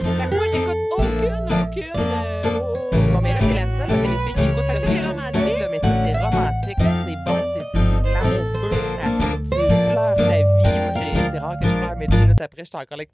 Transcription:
Already playing: C5
0.01 F2 F3 C4
0.05 D#4 A4
0.32 A4
0.52 F3 C4 D#4 A4
0.98 A#1 D3 A#3 E5
1.02 F3 D4 A4
1.49 D3 F3 A#3 D4 A4
1.94 F2 D3 F3 A#3 D4 A4 D5
2.43 D3 F3 A#3 D4 A4
2.75 C#5
2.92 A1 C#3 E3 A3 C#4 G4
3.23 G4
3.39 A1 C#3 E3 A3 C#4 E4 G4
3.56 F#4
3.88 B1 C#3 E3 A3 C#4 G4 A4
4.05 B4
4.35 C#2 C#3 E3 A3 C#4 G4 C#5
4.84 D2 D3 F#3 A3 C#4 F#4
5.33 D3 F#3 A3 C#4 F#4 D5
5.82 A1 D3 F#3 A3 C#4 F#4 F#5
6.14 F#5
6.32 D3 F#3 A3 C#4 F#4
6.63 G5
6.77 F2 F3 C4 D#4 A4 F5
7.26 F3 C4 D#4 A4 D5
7.60 D#5
7.74 G1 F3 C4 D#4 A4
8.05 C5
8.21 A1 F3 C4 D#4 A4
8.55 C5
8.71 A#1 D3 F3 A#3 D4 A4 C5
9.03 A#3 D4 A4
9.19 D2 D3 F3 A#3 D4 A4 A#4
9.52 D5
9.68 A2 D3 F3 A#3 D4 A4
10.16 G2 D3 F3 A#3 D4 A4
10.64 F2 F3 G#3 D4 F4 A#4 G5
10.95 D4 F4 A#4 F5
11.12 D2 F3 G#3 D4 F4 A#4
11.61 A#1 F3 G#3 D4
11.65 F4 A#4
12.08 G#1 F3 G#3 D4 A#4
12.12 F4

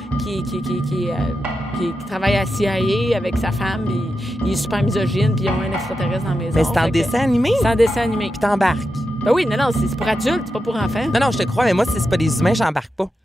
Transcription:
0.11 taiko, taiko mid, taiko high, high woodblock
0.24 taiko mid
0.38 taiko mid, taiko high, high woodblock
0.52 taiko mid, taiko high, high woodblock
0.65 taiko mid, taiko high, high woodblock
0.78 taiko mid
0.91 taiko mid, taiko high, high woodblock
1.04 taiko mid, taiko high, high woodblock
1.17 taiko, taiko mid, taiko high, high woodblock
1.45 taiko rim, taiko high, high woodblock
1.60 taiko high, high woodblock
1.73 taiko high, high woodblock
2.00 taiko high, high woodblock
2.13 taiko high, high woodblock
2.26 taiko, taiko low-mid, taiko high, high woodblock
2.52 taiko low-mid, taiko high, high woodblock
2.66 taiko low-mid, taiko high, high woodblock
2.80 taiko low-mid, taiko high, high woodblock
2.94 taiko low-mid
3.07 taiko low-mid, taiko high, high woodblock
3.20 taiko low-mid, taiko high, high woodblock
3.33 taiko, taiko high, high woodblock
3.47 taiko low-mid
3.60 taiko high, high woodblock
3.73 taiko low-mid, taiko high, high woodblock
3.86 taiko low-mid, taiko high, high woodblock
4.13 taiko high, high woodblock
4.27 taiko high, high woodblock
4.39 taiko, taiko high, high woodblock
4.54 taiko low-mid, taiko mid
4.67 taiko high, high woodblock
4.80 taiko low-mid, taiko mid, high woodblock
4.92 taiko low-mid, taiko mid, taiko high, high woodblock
5.07 taiko low-mid, taiko mid
5.19 taiko low-mid, taiko mid, taiko high, high woodblock
5.33 taiko high, high woodblock
5.47 taiko rim, taiko, taiko high, high woodblock
5.73 taiko rim, taiko high, high woodblock
5.86 taiko high, high woodblock
6.00 taiko low-mid, taiko mid, taiko high, high woodblock
6.27 taiko low-mid, taiko mid, taiko high, high woodblock
6.40 high woodblock
6.54 taiko, taiko low-mid, taiko high, high woodblock
6.68 taiko low-mid
6.81 taiko low-mid, taiko high, high woodblock
6.94 taiko low-mid, taiko high, high woodblock
7.07 taiko low-mid, taiko high, high woodblock
7.21 taiko low-mid
7.34 taiko low-mid, high woodblock
7.47 taiko low-mid, taiko high, high woodblock
7.61 taiko, taiko low-mid, taiko high, high woodblock
7.87 taiko rim, taiko high, high woodblock
8.00 taiko high, high woodblock
8.14 taiko high, high woodblock
8.41 taiko high, high woodblock
8.54 taiko high, high woodblock
8.67 taiko, taiko mid, taiko high, high woodblock
8.81 taiko mid
8.94 taiko mid, taiko high, high woodblock
9.07 taiko mid, taiko high, high woodblock
9.21 taiko mid, taiko high, high woodblock
9.35 taiko mid
9.47 taiko mid, taiko high, high woodblock
9.60 taiko mid, taiko high, high woodblock
9.74 taiko, taiko mid, taiko high, high woodblock
10.01 taiko rim, taiko high, high woodblock
10.14 taiko high, high woodblock
10.27 taiko high, high woodblock
10.54 taiko high, high woodblock
10.67 taiko high, high woodblock
10.80 taiko, taiko low-mid, taiko high, high woodblock
11.08 taiko low-mid, taiko high, high woodblock
11.21 taiko low-mid, taiko high, high woodblock
11.34 taiko low-mid, taiko high, high woodblock
11.48 taiko low-mid
11.61 taiko low-mid, taiko high, high woodblock
11.73 taiko low-mid, taiko high, high woodblock
11.87 taiko, taiko high, high woodblock
12.00 taiko low-mid
12.14 taiko high
12.27 taiko low-mid, taiko high, high woodblock
12.40 taiko low-mid, taiko high, high woodblock

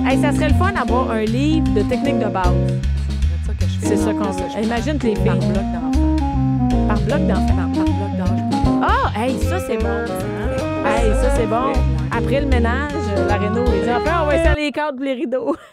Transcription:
Already playing: C4
0.10 C2 A#3 D#4 G#4 C5, hi-hat pedal, ride
0.35 ride
0.49 F2 A#3, ride
0.62 snare
0.74 muted upright bass stroke, snare
0.87 D#2 C4 F4 A#4 C#5, ride
1.26 C2, hi-hat pedal, ride
1.51 C4
1.66 G#1, ride
1.78 snare
1.91 A#3, muted upright bass stroke, snare
2.04 A#1 C4 F4 A#4 C#5, ride
2.44 C2 C4 F4 A#4 C#5, hi-hat pedal, ride
2.68 ride
2.83 C#2, ride
2.96 snare
3.09 snare
3.22 D#2, ride
3.46 kick
3.60 F#2, hi-hat pedal, ride
3.84 G#3 C#4 D#4 F#4 A#4, ride
3.99 F2, hi-hat pedal
4.24 C#4, ride
4.38 D#2, ride
4.63 snare, ride
4.77 C#2, hi-hat pedal, ride
5.01 G#3 C#4 F#4 A#4, muted upright bass stroke, ride
5.15 C2 F#3, ride
5.40 G#3, snare
5.55 A#1 A#3, ride
5.80 C4, muted upright bass stroke
5.93 C#2 D#4, hi-hat pedal, ride
6.18 C#4, ride
6.33 C2 C4
6.59 B3
6.70 A#1 A#3 D#4 G#4 C5, ride
6.75 A#3
6.95 C#3, snare
7.09 C#2 F#3 A#3 D#4 G#4 D#5, hi-hat pedal, ride
7.34 A#3, snare
7.48 F2, ride
7.52 C4
7.73 D#4, snare
7.86 F#2, ride
7.91 C#4
8.13 F#3
8.25 G#2 A#3, hi-hat pedal, high tom
8.38 high tom
8.51 C#4, snare
8.63 C#3 C4 C#4 F#4 C5 D#5, snare
8.88 kick, crash
9.03 F#2
9.27 A#3 D#4 G#4 C5, snare
9.41 F2 C4, hi-hat pedal, ride
9.66 A3, muted upright bass stroke
9.80 D#2 A#3 D#4 G#4 A#4, ride
9.85 A#3
10.05 F#3, snare
10.19 A#1, ride
10.23 G#3
10.44 C4, kick
10.57 F#1, hi-hat pedal, ride
10.61 D#4
10.83 C4 C#4 F4 A#4 C#5
10.97 G#1 C4, hi-hat pedal, ride
11.21 C#4, snare
11.35 A#1 D#4, ride
11.60 A#3 D#4 G#4 C5, muted upright bass stroke
11.74 C2, hi-hat pedal, ride
11.98 ride
12.12 C#2 A#3 D#4 G#4 A#4, ride
12.26 C2
12.38 A#1
12.51 D#2 G#3 C#4 F#4 A#4, ride
12.89 F2, ride
12.93 G#4
13.02 snare
13.15 C4 F4 A#4 C#5, snare
13.28 F#2, hi-hat pedal
13.32 F#4
13.41 mid tom
13.53 G#4, mid tom
13.66 D#2 A#3 D#4 G#4 C5, kick, crash
13.72 A#4
13.94 G#4
14.05 C#2, hi-hat pedal, ride
14.09 F#4
14.30 E4, ride
14.44 C2 F4, ride

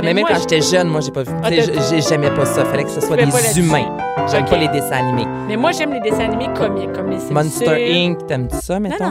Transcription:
Already playing: D4 B4
0.29 E2 E3 C4 A4
0.61 C4 A4
0.78 E3 G3 C4
1.27 E2 E3
1.75 E3 G#3 B3 G#4 E5
2.06 F4 D5
2.24 A1 A2 E4 C#5
2.42 F4 D5
2.56 E4 C#5
2.73 E3 G3 A3
3.02 C#4 A4
3.20 D2 D3
3.69 D3 F3 A3 D5 A5
3.99 B4 G5
4.17 G1 G2 B4 F5
4.35 B4 G5
4.51 A4 F5
4.66 D3 G3 B3 B4 F5
4.97 C5 A5
5.13 C2 C3
5.61 E3 G3 C4 G5
5.77 E5
5.91 F5
6.02 D5
6.10 F1 F2 F3 A3 C4 A4 E5
6.27 A4 F5
6.44 G4 E5
6.59 G1 G2 F3 G3 B3 F4 D5
6.89 C5
6.99 D5
7.06 C3 E4 G4 E5
7.55 D3 F4
8.03 E3 G4
8.51 D3 F4 G4 E5

